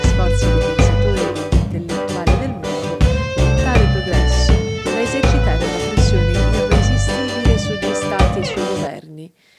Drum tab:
HH |x-xxx-xxx-xxx-ox|x-xxx-xxx-xxx-ox|x-xxx-xxx-xxx-ox|
SD |----r-------r---|----r-------r---|----r-------r---|
BD |o---o---o---o---|o---o---o---o---|o---o---o---o---|